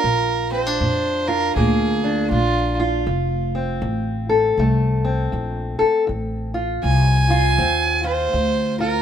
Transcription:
Already playing: steel-string acoustic guitar F4, fiddle A#4
0.04 upright bass A#1, steel-string acoustic guitar A#2
0.52 steel-string acoustic guitar C4, fiddle C5
0.66 steel-string acoustic guitar D4
0.80 upright bass F2, steel-string acoustic guitar A#2
1.28 steel-string acoustic guitar F4, fiddle A#4
1.56 upright bass D2, steel-string acoustic guitar A#2 A#3, fiddle G#4
2.04 steel-string acoustic guitar D4
2.30 upright bass A#1, steel-string acoustic guitar A#2, fiddle F4
2.80 steel-string acoustic guitar F4
3.07 upright bass F1, steel-string acoustic guitar F2
3.55 steel-string acoustic guitar C4
3.82 upright bass A1, steel-string acoustic guitar F2
4.29 steel-string acoustic guitar A4
4.57 upright bass C2, steel-string acoustic guitar F2 A3
5.04 steel-string acoustic guitar C4
5.32 upright bass A#1, steel-string acoustic guitar F2
5.79 steel-string acoustic guitar A4, muted upright bass stroke
6.07 upright bass A1, steel-string acoustic guitar F2
6.54 steel-string acoustic guitar F4
6.83 upright bass C2, steel-string acoustic guitar F2, fiddle G#5
7.30 steel-string acoustic guitar F4
7.57 upright bass D#2, steel-string acoustic guitar F2 C4
8.04 steel-string acoustic guitar F4, fiddle C5
8.33 upright bass D2, steel-string acoustic guitar F2
8.80 steel-string acoustic guitar F4, fiddle A#4

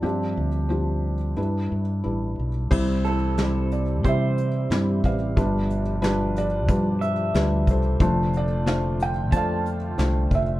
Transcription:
0.02 felt piano G1 G2 F3 C4 D4 F4 G4 D5, fingered electric bass G2
0.37 fingered electric bass D2
0.69 felt piano F3 C4 D4 F4 G4 C5
1.37 felt piano G1 G2 G3 D4 E4 B4, fingered electric bass G2
1.72 fingered electric bass G2
2.04 fingered electric bass A1, felt piano G3 D4 E4 B4
2.39 fingered electric bass B1
2.71 felt piano C2 C3 G3 C4 E4 C5, fingered electric bass C2, analog synth pad E3 C4 G4, kick, crash
3.05 felt piano E4 G4 C5, clean electric guitar A4, closed hi-hat
3.38 felt piano G3 C4 E4 C5, snare, closed hi-hat
3.71 felt piano D5, closed hi-hat
4.04 fingered electric bass C3, felt piano G3 C4 E4 C5, clean electric guitar C5, kick, closed hi-hat
4.08 felt piano G4 E5
4.38 closed hi-hat
4.70 fingered electric bass G2, felt piano G3 C4 E4 C5, snare, closed hi-hat
5.04 fingered electric bass A1, felt piano B4 D5 F5, kick, closed hi-hat
5.36 fingered electric bass G1, felt piano G1 G2 G3 D4 F4 B4, analog synth pad B2 F3, kick, closed hi-hat
5.70 closed hi-hat
6.02 felt piano G3 D4 F4 B4, snare, closed hi-hat
6.36 felt piano D5, closed hi-hat
6.68 fingered electric bass G2, felt piano G3 D4 F4 B4, kick, closed hi-hat
7.01 clean electric guitar E5, closed hi-hat
7.34 fingered electric bass D2, felt piano G3 D4 F4 B4, snare, closed hi-hat
7.67 fingered electric bass C2, felt piano A4 C5, kick, closed hi-hat
8.00 fingered electric bass F1, felt piano F1 F2 A3 D4 F4 C5, analog synth pad D3 A3 F4, kick, closed hi-hat
8.33 felt piano D5, closed hi-hat
8.66 felt piano A3 D4 F4 C5 F5, snare, closed hi-hat
9.00 felt piano G5, closed hi-hat
9.32 fingered electric bass F2, felt piano A3 D4 F4 C5, clean electric guitar A5, kick, closed hi-hat
9.36 felt piano A4 D5 F5
9.66 closed hi-hat
9.98 fingered electric bass C2, felt piano A3 D4 F4 C5, snare, closed hi-hat
10.31 fingered electric bass F1, felt piano E5, kick, closed hi-hat

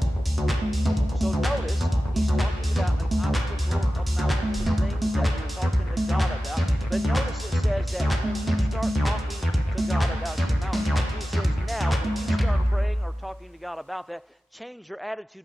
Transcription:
0.02 acid bass D2, kick, closed hi-hat
0.14 acid bass D1
0.26 sub bass D2, open hi-hat
0.38 acid bass D2, closed hi-hat
0.49 acid bass D3, kick, clap, closed hi-hat
0.62 low conga
0.73 sub bass D2, open hi-hat
0.85 acid bass E2, snare, closed hi-hat, low conga
0.97 acid bass D2, kick, closed hi-hat
1.09 acid bass D1, closed hi-hat
1.21 sub bass D2, open hi-hat, low conga
1.33 sub bass D2, acid bass D2, closed hi-hat
1.44 acid bass D3, kick, clap, closed hi-hat
1.57 closed hi-hat
1.68 sub bass D2, open hi-hat
1.81 acid bass E2, closed hi-hat
1.92 acid bass D2, kick, closed hi-hat
2.04 acid bass D1
2.16 sub bass D2, open hi-hat, low conga
2.28 acid bass D2, closed hi-hat
2.40 acid bass D3, kick, clap, closed hi-hat
2.64 sub bass D2, open hi-hat
2.76 acid bass E2, snare, closed hi-hat
2.87 acid bass D2, kick, closed hi-hat
3.00 acid bass D1, closed hi-hat
3.11 sub bass D2, open hi-hat, low conga
3.24 acid bass D2, sub bass D2, closed hi-hat
3.35 acid bass D3, kick, clap, closed hi-hat
3.47 closed hi-hat
3.59 sub bass D2, open hi-hat
3.71 acid bass E2, closed hi-hat
3.83 acid bass D2, kick, closed hi-hat
3.95 acid bass D1, closed hi-hat
4.06 sub bass D2, open hi-hat
4.19 acid bass D2, closed hi-hat
4.30 acid bass D3, kick, clap, closed hi-hat
4.43 low conga
4.54 sub bass D1, open hi-hat
4.66 acid bass E2, snare, closed hi-hat, low conga
4.78 acid bass D2, kick, closed hi-hat
4.90 acid bass D1, closed hi-hat
5.02 open hi-hat, low conga
5.14 acid bass D2, closed hi-hat
5.25 acid bass D3, kick, clap, closed hi-hat
5.38 closed hi-hat
5.49 open hi-hat
5.62 acid bass E2, closed hi-hat
5.73 acid bass D2, kick, closed hi-hat
5.85 acid bass D1
5.97 open hi-hat, low conga
6.09 acid bass D2, closed hi-hat
6.20 acid bass D3, kick, clap, closed hi-hat
6.45 open hi-hat
6.57 acid bass E2, snare, closed hi-hat
6.68 acid bass D2, kick, closed hi-hat
6.81 acid bass D1, closed hi-hat
6.92 open hi-hat, low conga
7.04 acid bass D2, closed hi-hat
7.16 acid bass D3, kick, clap, closed hi-hat
7.28 closed hi-hat
7.40 open hi-hat
7.52 acid bass E2, closed hi-hat
7.64 acid bass D2, kick, closed hi-hat
7.76 acid bass D1
7.87 open hi-hat
8.00 acid bass D2, closed hi-hat
8.11 acid bass D3, kick, clap, closed hi-hat
8.24 low conga
8.35 open hi-hat
8.47 acid bass E2, snare, closed hi-hat, low conga
8.59 acid bass D2, kick, closed hi-hat
8.71 acid bass D1, closed hi-hat
8.83 open hi-hat, low conga
8.95 acid bass D2, closed hi-hat
9.06 acid bass D3, kick, clap, closed hi-hat
9.19 closed hi-hat
9.30 open hi-hat
9.43 acid bass E2, closed hi-hat
9.54 acid bass D2, kick, closed hi-hat
9.66 acid bass D1
9.78 open hi-hat, low conga
9.90 acid bass D2, closed hi-hat
10.01 acid bass D3, kick, clap, closed hi-hat
10.25 open hi-hat
10.38 acid bass E2, snare, closed hi-hat
10.49 acid bass D2, kick, closed hi-hat
10.62 acid bass D1, closed hi-hat
10.73 snare, open hi-hat, low conga
10.85 acid bass D2, closed hi-hat
10.97 acid bass D3, kick, clap, closed hi-hat
11.09 closed hi-hat
11.21 open hi-hat
11.33 acid bass E2, snare, closed hi-hat
11.45 acid bass D2, kick, closed hi-hat
11.57 acid bass D1
11.68 open hi-hat
11.81 acid bass D2, closed hi-hat
11.92 acid bass D3, kick, clap, closed hi-hat
12.04 closed hi-hat, low conga
12.16 open hi-hat
12.28 acid bass E2, snare, closed hi-hat, low conga
12.40 acid bass D2, sub bass D2, kick, clap, floor tom

